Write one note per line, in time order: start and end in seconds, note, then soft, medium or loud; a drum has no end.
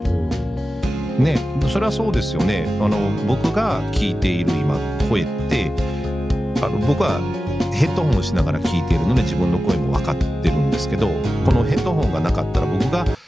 0.00 0.83 F3 medium
0.00 0.30 A#3 medium
0.00 1.35 F4 medium
0.05 0.27 F#1 medium
0.05 0.57 C#4 medium
0.05 kick medium
0.05 closed hi-hat medium
0.31 0.57 A#1 medium
0.31 0.88 A#3 medium
0.31 snare loud
0.31 closed hi-hat medium
0.57 0.78 C2 medium
0.57 1.09 C#4 medium
0.57 open hi-hat medium
0.83 1.05 C#2 medium
0.83 1.22 C#3 medium
0.83 2.91 F3 medium
0.83 1.22 G#3 medium
0.83 1.23 C4 medium
0.83 1.22 F4 medium
0.83 1.20 G#4 medium
0.83 kick loud
0.83 crash medium
1.09 1.60 C4 medium
1.09 closed hi-hat medium
1.21 1.33 C#2 medium
1.21 1.60 C4 soft
1.21 1.62 F4 soft
1.21 1.61 G#4 medium
1.35 1.57 C#2 loud
1.35 2.38 F4 medium
1.35 snare loud
1.35 closed hi-hat medium
1.61 1.83 C#2 medium
1.61 2.39 G#3 medium
1.61 2.12 C4 medium
1.61 2.39 C4 medium
1.61 2.40 F4 medium
1.61 2.42 G#4 medium
1.61 kick medium
1.61 closed hi-hat medium
1.87 2.09 C#2 medium
1.87 3.47 G#3 medium
1.87 closed hi-hat medium
2.14 2.35 C#2 medium
2.14 2.64 C4 medium
2.14 kick medium
2.14 closed hi-hat medium
2.39 2.61 C2 medium
2.39 2.64 G#3 medium
2.39 2.65 C4 medium
2.39 2.97 F4 medium
2.39 2.66 F4 medium
2.39 2.67 G#4 medium
2.39 snare loud
2.39 closed hi-hat medium
2.65 2.92 F#1 medium
2.65 2.91 G#3 medium
2.65 2.97 C4 medium
2.65 2.92 C4 medium
2.65 2.93 F4 medium
2.65 2.92 G#4 medium
2.65 open hi-hat medium
2.91 3.14 G#1 medium
2.91 3.30 G#2 medium
2.91 3.31 C#3 medium
2.91 5.00 D#3 medium
2.91 3.31 F#3 medium
2.91 3.31 C#4 medium
2.91 3.30 D#4 medium
2.91 3.29 G#4 loud
2.91 closed hi-hat medium
3.17 3.70 C#4 medium
3.17 closed hi-hat medium
3.30 3.42 G#1 medium
3.30 3.68 F#3 soft
3.30 3.69 C#4 medium
3.30 3.70 D#4 soft
3.30 3.70 G#4 medium
3.44 4.47 F#4 medium
3.44 snare loud
3.44 closed hi-hat medium
3.69 3.92 G#1 medium
3.69 4.46 F#3 medium
3.69 4.22 C#4 medium
3.69 4.47 C#4 medium
3.69 4.48 D#4 medium
3.69 4.50 G#4 medium
3.69 closed hi-hat medium
3.96 4.17 G#1 medium
3.96 5.00 G#3 medium
3.96 kick medium
3.96 closed hi-hat medium
4.22 4.44 G#1 medium
4.22 4.74 C#4 medium
4.22 kick medium
4.22 closed hi-hat medium
4.47 4.70 F#1 medium
4.47 4.72 F#3 medium
4.47 4.73 C#4 medium
4.47 4.74 D#4 medium
4.47 5.06 F#4 medium
4.47 4.75 G#4 medium
4.47 snare loud
4.47 closed hi-hat medium
4.73 4.96 C2 medium
4.73 4.99 F#3 medium
4.73 5.26 C#4 medium
4.73 5.00 C#4 medium
4.73 5.01 D#4 medium
4.73 5.00 G#4 medium
4.73 open hi-hat medium
4.99 5.22 C#2 medium
4.99 5.39 C#3 medium
4.99 5.39 G#3 medium
4.99 6.03 G#3 medium
4.99 5.39 C4 medium
4.99 5.39 F4 medium
4.99 5.37 G#4 loud
4.99 kick loud
4.99 closed hi-hat medium
5.26 5.77 C4 medium
5.26 closed hi-hat medium
5.38 5.50 C#2 medium
5.38 5.77 C4 soft
5.38 5.78 F4 medium
5.38 5.78 G#4 medium
5.52 5.74 C#2 loud
5.52 6.56 F4 medium
5.52 snare loud
5.52 closed hi-hat medium
5.77 6.00 C#2 medium
5.77 6.54 G#3 medium
5.77 6.55 C4 medium
5.77 6.29 C4 medium
5.77 6.57 F4 medium
5.77 6.57 G#4 medium
5.77 kick medium
5.77 closed hi-hat medium
6.04 6.26 C#2 loud
6.04 7.14 G#3 medium
6.04 closed hi-hat medium
6.30 6.52 C#2 loud
6.30 6.81 C4 medium
6.30 kick medium
6.30 closed hi-hat medium
6.55 6.78 C2 medium
6.55 6.80 G#3 medium
6.55 6.81 C4 medium
6.55 7.60 F4 medium
6.55 6.82 F4 medium
6.55 6.83 G#4 medium
6.55 snare loud
6.55 closed hi-hat medium
6.81 7.04 F1 medium
6.81 7.07 G#3 medium
6.81 7.08 C4 medium
6.81 7.14 C4 medium
6.81 7.08 F4 medium
6.81 7.09 G#4 medium
6.81 open hi-hat medium
7.08 7.30 F#1 loud
7.08 9.16 F3 medium
7.08 7.47 F#3 medium
7.08 7.48 C#4 loud
7.08 7.47 F4 medium
7.08 7.45 A#4 medium
7.08 closed hi-hat medium
7.34 7.86 C#4 medium
7.34 closed hi-hat medium
7.47 7.58 F#1 loud
7.47 7.85 C#4 soft
7.47 7.86 F4 medium
7.47 7.86 A#4 medium
7.60 7.82 F#1 loud
7.60 8.64 F4 medium
7.60 snare loud
7.60 closed hi-hat medium
7.85 8.08 F#1 medium
7.85 8.62 F#3 medium
7.85 8.65 C#4 medium
7.85 8.38 C#4 medium
7.85 8.66 F4 medium
7.85 8.65 A#4 medium
7.85 closed hi-hat medium
8.12 8.34 F#1 loud
8.12 9.22 A#3 medium
8.12 kick medium
8.12 closed hi-hat medium
8.39 8.60 F#1 medium
8.39 8.90 C#4 medium
8.39 kick medium
8.39 closed hi-hat medium
8.63 8.92 F1 medium
8.63 8.89 F#3 medium
8.63 8.90 C#4 medium
8.63 9.69 F4 medium
8.63 8.91 F4 medium
8.63 8.92 A#4 medium
8.63 snare loud
8.63 closed hi-hat medium
8.90 9.12 C2 medium
8.90 9.16 F#3 medium
8.90 9.43 C#4 medium
8.90 9.17 C#4 medium
8.90 9.16 F4 medium
8.90 9.18 A#4 medium
8.90 kick medium
8.90 open hi-hat medium
9.16 9.59 C#2 loud
9.16 9.94 C#3 medium
9.16 11.24 F3 medium
9.16 9.93 G#3 medium
9.16 9.94 C4 medium
9.16 9.95 F4 medium
9.16 9.97 G#4 medium
9.16 kick loud
9.16 crash medium
9.43 9.94 C4 medium
9.43 closed hi-hat medium
9.69 9.90 C#2 loud
9.69 10.46 F4 medium
9.69 snare loud
9.69 closed hi-hat medium
9.94 10.16 C2 medium
9.94 10.07 G#3 medium
9.94 10.72 C4 medium
9.94 10.08 C4 medium
9.94 10.07 F4 medium
9.94 10.05 G#4 medium
9.94 kick medium
9.94 closed hi-hat medium
10.07 10.46 C4 soft
10.07 10.47 F4 soft
10.07 10.46 G#4 medium
10.21 10.42 C#2 loud
10.21 10.98 G#3 medium
10.21 kick medium
10.21 closed hi-hat medium
10.46 10.68 C#2 medium
10.46 10.70 G#3 medium
10.46 10.72 C4 medium
10.46 11.30 F4 medium
10.46 10.73 F4 medium
10.46 10.74 G#4 medium
10.46 kick medium
10.46 closed hi-hat medium
10.72 10.94 C#2 loud
10.72 10.96 G#3 medium
10.72 11.30 C4 medium
10.72 10.98 C4 medium
10.72 10.99 F4 medium
10.72 11.00 G#4 medium
10.72 snare loud
10.72 closed hi-hat medium
10.98 11.20 C#2 loud
10.98 11.24 G#3 medium
10.98 11.80 G#3 medium
10.98 11.25 C4 medium
10.98 11.25 F4 medium
10.98 11.25 G#4 medium
10.98 closed hi-hat medium
11.24 11.67 G#1 medium
11.24 12.02 G#2 medium
11.24 12.02 C#3 medium
11.24 13.15 D#3 medium
11.24 12.00 F#3 medium
11.24 12.03 C#4 medium
11.24 12.03 D#4 medium
11.24 12.05 G#4 medium
11.24 closed hi-hat medium
11.51 12.02 C#4 medium
11.51 kick medium
11.51 closed hi-hat medium
11.77 11.98 G#1 loud
11.77 12.53 F#4 medium
11.77 snare loud
11.77 closed hi-hat medium
12.02 12.24 F#1 medium
12.02 12.15 F#3 medium
12.02 12.80 C#4 medium
12.02 12.15 C#4 medium
12.02 12.14 D#4 medium
12.02 12.13 G#4 medium
12.02 kick medium
12.02 closed hi-hat medium
12.14 12.53 F#3 soft
12.14 12.54 C#4 soft
12.14 12.54 D#4 medium
12.14 12.54 G#4 medium
12.28 12.50 G#1 medium
12.28 13.06 G#3 medium
12.28 kick medium
12.28 closed hi-hat medium
12.54 12.76 G#1 medium
12.54 12.79 F#3 medium
12.54 12.80 C#4 medium
12.54 12.81 D#4 medium
12.54 13.15 F#4 medium
12.54 12.82 G#4 medium
12.54 kick medium
12.54 closed hi-hat medium
12.80 13.02 G#1 loud
12.80 13.05 F#3 medium
12.80 13.15 C#4 medium
12.80 13.06 C#4 medium
12.80 13.07 D#4 medium
12.80 13.08 G#4 medium
12.80 snare loud
12.80 closed hi-hat medium
13.06 13.15 G#1 loud
13.06 13.15 F#3 medium
13.06 13.15 G#3 medium
13.06 13.15 C#4 medium
13.06 13.15 D#4 medium
13.06 13.15 G#4 medium
13.06 kick medium
13.06 closed hi-hat medium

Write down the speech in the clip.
うん。ね、それはそうですよね。あの、僕が聞いている今、声って、あの、僕はヘッドホンをしながら聞いているので自分の声も分かってるんですけど、このヘッドホンがなかったら僕が